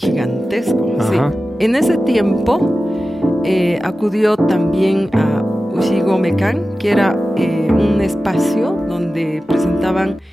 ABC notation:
X:1
M:4/4
L:1/16
Q:"Swing 16ths" 1/4=94
K:Am
V:1 name="Upright piano"
[G,A,B,CE]4 [G,A,B,CE]6 z [G,A,B,CE]3 [G,A,B,CE]2 | [F,A,CDE]4 [F,A,CDE]6 z [F,A,CDE]4 z | [G,A,B,CE]4 [G,A,B,CE]6 z [G,A,B,CE]3 [G,A,B,CE]2 | [F,A,CDE]4 [F,A,CDE]6 z [F,A,CDE]4 z |]
V:2 name="Cello" clef=bass
z16 | z16 | A,,3 z4 G,,4 z4 z | D,,2 z12 z2 |]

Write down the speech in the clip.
Gigantesco, Ajá. sí. En ese tiempo eh, acudió también a Ushigomekan, que era eh, un espacio donde presentaban